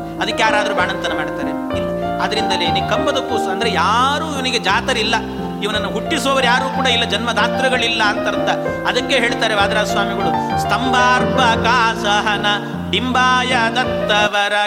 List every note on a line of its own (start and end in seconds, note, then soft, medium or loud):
0.00 0.16 A1 soft
0.00 0.32 F5 medium
0.17 0.46 D#4 soft
0.17 0.46 F4 soft
0.31 0.48 D#5 medium
0.47 0.77 C4 soft
0.47 0.77 D#4 soft
0.47 0.77 F4 soft
0.47 0.78 D5 medium
0.77 1.09 A1 soft
0.77 1.05 C5 medium
1.07 1.40 D#4 soft
1.07 1.40 F4 soft
1.07 1.58 C5 medium
1.42 1.71 C4 soft
1.42 1.71 D#4 soft
1.42 1.71 F4 soft
1.70 2.04 A#1 soft
1.70 2.03 D5 medium
2.02 2.34 D4 soft
2.02 2.34 F4 soft
2.02 2.36 F5 medium
2.36 2.66 A#3 soft
2.36 2.66 D4 soft
2.36 2.66 F4 soft
2.36 2.52 G5 medium
2.51 2.67 A5 medium
2.65 2.97 D#2 soft
2.65 2.81 G5 medium
2.81 2.97 F5 medium
2.96 3.27 D#4 soft
2.96 3.27 G4 soft
2.96 3.13 D#5 medium
3.12 3.29 F5 medium
3.29 3.61 A#3 soft
3.29 3.61 D#4 soft
3.29 3.62 G4 soft
3.29 3.63 G5 medium
3.60 3.97 F2 soft
3.60 5.56 F5 medium
3.99 4.31 C4 soft
3.99 4.31 A4 soft
4.35 4.66 F3 soft
4.35 4.67 C4 soft
4.35 4.67 A4 soft
4.69 5.03 C2 soft
5.04 5.36 C4 soft
5.04 5.36 A4 soft
5.38 5.71 F3 soft
5.38 5.71 C4 soft
5.38 5.71 A4 soft
5.73 6.08 A#1 soft
5.73 6.08 D5 medium
6.06 6.40 A#3 soft
6.06 6.39 F4 soft
6.06 6.41 F5 medium
6.41 6.72 F3 soft
6.41 6.73 A#3 soft
6.41 6.73 F4 soft
6.41 6.58 G5 medium
6.57 6.75 A5 medium
6.74 7.07 F2 soft
6.74 6.91 G5 medium
6.90 7.39 F5 medium
7.09 7.38 A#3 soft
7.09 7.38 F4 soft
7.38 7.69 F3 soft
7.38 7.69 A#3 soft
7.38 7.70 F4 soft
7.38 7.55 D5 medium
7.54 7.71 G5 medium
7.71 8.03 A1 soft
7.71 8.19 F5 medium
8.04 8.33 C4 soft
8.04 8.33 F4 soft
8.17 8.34 D#5 medium
8.34 8.64 D#3 soft
8.34 8.65 C4 soft
8.34 8.65 F4 soft
8.34 8.66 D5 medium
8.65 8.97 A1 soft
8.65 8.95 C5 medium
8.96 9.26 C4 soft
8.96 9.27 F4 soft
8.96 9.44 C5 medium
9.29 9.57 D#3 soft
9.29 9.58 C4 soft
9.29 9.58 F4 soft
9.58 9.90 A#1 medium
9.58 9.90 D5 medium
9.89 10.19 A#3 soft
9.89 10.19 F4 soft
9.89 10.21 F5 medium
10.20 10.50 D3 soft
10.20 10.50 A#3 soft
10.20 10.50 F4 soft
10.20 10.36 G5 medium
10.34 10.51 A5 medium
10.50 10.83 D#2 medium
10.50 10.67 G5 medium
10.65 10.83 F5 medium
10.82 11.16 A#3 soft
10.82 11.16 G4 soft
10.82 11.00 G5 medium
10.99 11.18 D#5 medium
11.17 11.56 F2 soft
11.17 11.53 D#3 soft
11.17 11.53 A3 soft
11.17 11.54 F4 soft
11.17 11.37 D5 medium
11.35 11.55 C5 medium
11.54 11.94 A#1 soft
11.54 13.49 A#4 medium
11.96 12.30 A#3 soft
11.96 12.30 F4 soft
12.33 12.69 D3 soft
12.33 12.69 A#3 soft
12.33 12.69 F4 soft
12.73 13.10 F2 soft
13.10 13.45 A#3 soft
13.10 13.46 F4 soft
13.49 13.83 D3 soft
13.49 13.83 A#3 soft
13.49 13.83 F4 soft
13.84 14.19 A#1 soft
13.84 14.02 D5 medium
14.01 14.19 D#5 medium
14.18 14.27 A#3 soft
14.18 14.27 F4 soft
14.18 14.27 F5 medium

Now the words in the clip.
ಅದಕ್ಕೆ ಯಾರಾದರೂ ಬಾಣಂತನ ಮಾಡ್ತಾರೆ ಇಲ್ಲ. ಅದರಿಂದಲೇ ನೀ ಕಂಬದ ಕೂಸು ಅಂದರೆ ಯಾರೂ ಇವನಿಗೆ ಜಾತರಿಲ್ಲ. ಇವನನ್ನು ಹುಟ್ಟಿಸುವವರು ಯಾರೂ ಕೂಡ ಇಲ್ಲ, ಜನ್ಮದಾತೃಗಳಿಲ್ಲ ಅಂತ ಅರ್ಥ ಅದಕ್ಕೆ ಹೇಳ್ತಾರೆ ವಾದರಾಜ ಸ್ವಾಮಿಗಳು ಸ್ತಂಭಾರ್ಭ ಕಾಸಹನ ಡಿಂಬಾಯ ದತ್ತವರ